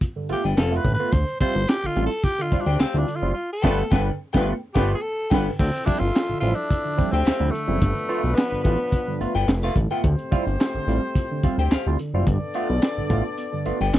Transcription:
0.01 B3 F4, kick, closed hi-hat
0.16 G2 D3
0.29 G1 A3 B3 F4 G4, closed hi-hat
0.44 G1 A4 B4 G5
0.57 F1 A4 B4 F5, snare, clap, closed hi-hat
0.71 A3 B3 F4
0.76 B4
0.84 A1 G2 D3, kick, closed hi-hat
0.94 B4
1.00 A3 B3 F4
1.12 D2 D3 C5, kick, closed hi-hat
1.27 closed hi-hat
1.40 G3 C4 E4 F4 C5, kick, closed hi-hat
1.55 G1 E4 F4, closed hi-hat
1.68 E4 F4 G4, snare, clap, closed hi-hat
1.83 A1 D3 F4
1.96 A1 G3 C4 E4 F4, closed hi-hat
2.06 A4
2.24 E4 F4 G4, kick, closed hi-hat
2.39 D3 F4
2.52 D2 G3 C4 E4 F4, kick, closed hi-hat
2.61 D4
2.66 D2 G4 C5 G5
2.79 D2 C4 G4 C5 F5, snare, clap, closed hi-hat
2.94 D2 G3 C4 D4 E4 F4
3.08 D3, closed hi-hat
3.16 F4
3.22 F#1 G3 C4 E4 F4
3.34 F4
3.53 A4
3.62 G1 F3 A3 B3 D4 F4 A4 B4 G5, kick, snare, crash
3.91 G1 G2 D3 F3 B3 D4 A4 B4 G5, kick, snare
4.33 G1 F3 A3 B3 D4 F4 A4 B4 G5, kick, snare
4.74 G1 F3 A3 B3 D4 F4 G4 A4 B4 G5, kick, snare
4.95 G#4
5.01 A4
5.30 G1 G2 D3 G3 B3 F4 A4 B4 G5, kick, snare, crash
5.59 D2 D3 F3 C4 E4 A4 E5, kick, crash
5.75 closed hi-hat
5.85 F3 G3 C4 D4 E4, kick, closed hi-hat
5.99 G1 C4 E4 F4
6.15 C4 E4, snare, clap, closed hi-hat, tambourine
6.29 A1 D3
6.40 A1 F3 G3 C4 E4 F4, closed hi-hat
6.55 D4
6.71 C4 E4, kick, closed hi-hat
6.85 D3
6.97 D2 F3 G3 C4 E4, kick, closed hi-hat
7.11 D2 C4 G4 C5 G5
7.25 D2 G4 C5 F5, snare, clap, closed hi-hat, tambourine
7.40 D2 F3 G3 C4 E4
7.51 D3 A3
7.55 closed hi-hat
7.67 F#1 F3 G3 C4 E4
7.81 G1 G2 D3 F3 B3 D4 B4, kick, closed hi-hat
7.97 closed hi-hat
8.09 A3 B3 F4, closed hi-hat
8.24 B1 B3 F4, closed hi-hat
8.35 B3 F4, snare, clap, closed hi-hat, tambourine
8.51 A1 G2 D3
8.64 A1 A3 B3 F4, kick, closed hi-hat
8.92 B3 F4, kick, closed hi-hat
9.08 G2 D3
9.20 G1 A3 B3 F4, closed hi-hat
9.35 G1 A4 B4 G5
9.48 F1, snare, clap, closed hi-hat, tambourine
9.63 A3 B3 F4 A4 B4 F5
9.76 A1 G2 D3, kick, closed hi-hat
9.91 A3 B3 F4 A4 B4 G5
10.04 D2 D3 A3 C4 G4 C5, kick, closed hi-hat
10.19 closed hi-hat
10.31 G3 C4 E4 F4, kick, closed hi-hat
10.47 G1 E4 F4, closed hi-hat
10.60 E4 F4, snare, clap, closed hi-hat, tambourine
10.74 A1 D3
10.87 A1 G3 C4 E4 F4, closed hi-hat
11.15 E4 F4, kick, closed hi-hat
11.31 D3
11.43 D2 G3 C4 E4 F4, kick, closed hi-hat
11.58 D2 G4 C5 G5
11.71 D2 G4 C5 F5, snare, clap, closed hi-hat, tambourine
11.86 D2 G3 C4 E4 F4
11.99 D3, closed hi-hat
12.14 F#1 G3 C4 E4 F4
12.27 G1 G2 D3 B3 D4 A4 D5, kick, closed hi-hat
12.54 A3 B3 F4, closed hi-hat
12.69 B1 B3 F4, closed hi-hat
12.82 B3 F4, snare, clap, closed hi-hat, tambourine
12.97 A1 G2 D3
13.10 A1 A3 B3 F4, kick, closed hi-hat
13.38 B3 F4, closed hi-hat
13.52 G2 D3
13.66 G1 A3 B3 F4, closed hi-hat
13.81 G1 A4 B4 G5
13.93 F1, snare, clap, closed hi-hat, tambourine

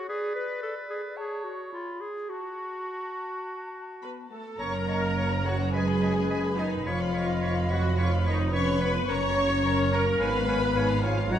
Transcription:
Already playing: C#5
0.09 G#4 B4 D5
0.35 B4
0.63 A4
0.90 G#4
1.16 G#4 C#5 A5
1.44 F#4
1.72 F4 B5
2.01 G#4
2.29 F#4 A5
4.02 B3 B4 B5
4.30 A3 A4 A5
4.59 F#1 F#2 A#3 A#4 C#5 A#5 C#6
4.74 A#5
4.88 C#5 D#5 A#5 C#6
5.04 A#5
5.17 C#5 A#5 C#6
5.33 A#5
5.44 F#3 F#4 C#5 F#5 A#5 C#6
5.60 A#5
5.73 G#3 G#4 B4 D#5 G#5 B5
5.88 B5
6.02 D#5 G#5 B5
6.16 B5
6.30 D#5 G#5 B5
6.44 B5
6.58 D#3 D#4 D#5 G#5 B5
6.72 B5
6.85 F1 F2 F3 F4 C#5 F5 B5 C#6
7.00 B5
7.14 C#5 D#5 B5 C#6
7.29 B5
7.41 C#5 B5 C#6
7.57 B5
7.70 F#3 F#4 C#5 F#5 B5 C#6
7.83 B5
7.97 F3 F4 C#5 F5 B5 C#6
8.12 B5
8.25 D#3 D#4 C#5 D#5 B5 C#6
8.39 B5
8.52 C#4 B4 C#5 B5 C#6
8.66 B5
8.80 B3 B4 C#5 B5 C#6
8.93 B5
9.06 F#1 F#2 C#4 A#4 C#5 A#5 C#6
9.21 A#5
9.36 C#5 A#5 C#6
9.50 A#5
9.63 A#4 C#5 A#5 C#6
9.78 A#5
9.92 A#3 A#4 C#5 A#5 C#6
10.06 A#5
10.20 G#1 G#2 B3 B4 C#5 F5 G#5 B5
10.34 F5
10.48 C#5 F5 G#5
10.61 F5
10.75 B4 C#5 F5 G#5
10.90 F5
11.03 F3 F4 C#5 F5 G#5
11.18 F5
11.30 F#1 F#2 F#3 F#4 C#5 D#5 F#5 A#5

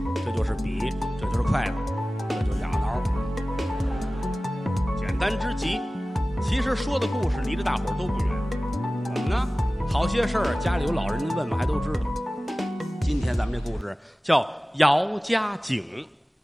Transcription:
Already playing: C#3 F#3 A3 C#4 A4
0.05 F#2 B4 B5
0.16 C#5, finger snap, snare
0.27 A4 A5
0.37 F#1 C#4, kick, closed hi-hat
0.48 G4 G5
0.59 A3, closed hi-hat
0.80 F#3 A4 A5, closed hi-hat
0.91 closed hi-hat
1.01 C#3 A4 A5, closed hi-hat
1.23 F#1 F#3 B4 B5
1.34 F#1, kick, closed hi-hat
1.45 A3 C#5 C#6
1.66 C#4, cross-stick, closed hi-hat
1.77 B4 B5
1.87 A2 C#5, closed hi-hat
1.98 A4 A5
2.09 C#4
2.19 G4 G5, closed hi-hat
2.30 A3 F#4 F#5, finger snap, snare
2.41 F#1, kick
2.52 F#1 F#3, open hi-hat
2.73 F#1 C#3 A4 A5, kick, closed hi-hat
2.94 F#1 F#3 B4 B5
3.05 F#1, kick, closed hi-hat
3.16 A3 C#5 C#6
3.37 C#4, cross-stick, closed hi-hat
3.48 B4 B5
3.58 F#2 C#5, finger snap, snare
3.69 F#1 A4 A5
3.80 F#1 C#4, kick, closed hi-hat
3.91 G4 G5
4.02 A3, closed hi-hat
4.23 F#3 A4 A5, closed hi-hat
4.34 closed hi-hat
4.44 C#3 A4 A5, closed hi-hat
4.66 F#2 F#3 B4 B5
4.77 F#1, kick, closed hi-hat
4.87 A3 C#5 C#6
5.09 F#1 C#4, kick, cross-stick, closed hi-hat
5.19 B4 B5
5.30 C#5, closed hi-hat
5.41 A4 A5
5.52 C#4
5.62 G4 G5, snare, closed hi-hat
5.73 A3 F#4 F#5
5.95 F#3
6.16 G1 D3 G3 B3 A4 A5, kick, closed hi-hat
6.37 D2 G3 B4 B5
6.48 F#1, kick, closed hi-hat
6.59 A3 C#5 C#6
6.80 B3, cross-stick, closed hi-hat
6.91 G2 B4 B5
7.02 D4, finger snap, snare
7.12 A4 A5
7.23 G1 B3, kick, closed hi-hat
7.34 G4 G5
7.44 A3, closed hi-hat
7.66 G3 A4 A5, closed hi-hat
7.77 closed hi-hat
7.87 D3 A4 A5, closed hi-hat
8.09 G1 G3 B4 B5
8.19 G1, kick, closed hi-hat
8.30 A3 C#5 C#6
8.52 B3, cross-stick, closed hi-hat
8.63 B4 B5
8.73 B2 D4, closed hi-hat
8.84 A4 A5
8.95 B3
9.05 G4 G5, closed hi-hat
9.16 A3 F#4 F#5, finger snap, snare
9.27 G1, kick
9.37 G1 G3, open hi-hat
9.59 E1 B2 E4 A4 B4 A5, kick, closed hi-hat
9.80 E1 E3 B4 B5
9.91 E1, kick, closed hi-hat
10.01 G3 C#5 C#6
10.23 B3, cross-stick, closed hi-hat
10.34 B4 B5
10.44 E2 B4, finger snap, snare
10.55 E1 A4 A5
10.66 E1 B3, kick, closed hi-hat
10.77 G4 G5
10.87 G3, closed hi-hat
11.09 E3 A4 A5, closed hi-hat
11.20 closed hi-hat
11.30 B2 A4 A5, closed hi-hat
11.51 E2 E3 B4 B5
11.62 E1, kick, closed hi-hat
11.73 G3 C#5 C#6
11.94 E1 B3, kick, cross-stick, closed hi-hat
12.05 B4 B5
12.16 B4, closed hi-hat
12.26 A4 A5
12.37 B3
12.48 G4 G5, snare, closed hi-hat
12.59 G3 F#4 F#5, finger snap, snare
12.80 E3, cross-stick, open hi-hat
13.02 F#1, kick, closed hi-hat, downlifter
13.23 C#2
13.34 E1, kick, closed hi-hat
13.66 closed hi-hat
13.77 F#2

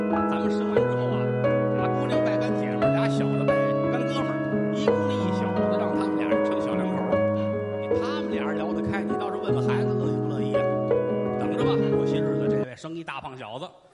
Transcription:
Already playing: G#2 G#3 E4 B4 E5
0.10 E4 E5 G#5
0.16 E6
0.44 G#3
0.76 B2 B4
1.11 G#3
1.44 D#4 C#5
1.78 F#4
2.12 D#4 D#5
2.48 G#3
2.82 C#3 E5
3.17 G#3
3.48 D#4 C#5
3.84 E4
4.17 D#4
4.52 G#3
4.88 G#2 B4
5.20 F#3
5.56 G#3 D#5
5.93 D#4
6.31 G#3 C#5
6.72 F#3
7.12 G#2 C#5
7.53 G#3
7.91 E4 B4
8.31 G#3
8.71 E4
9.09 G#3 F#4
9.48 B2 G#4
9.66 G#3
9.85 F#4
10.03 D#4
10.37 G#3
10.54 F#4 C#5
10.72 D#4
10.91 B4
11.09 G#3
11.25 F#4
11.42 D#4
11.60 C#3 A#4
11.77 G#3
11.92 E4 G#4
12.11 D#4
12.47 G#3

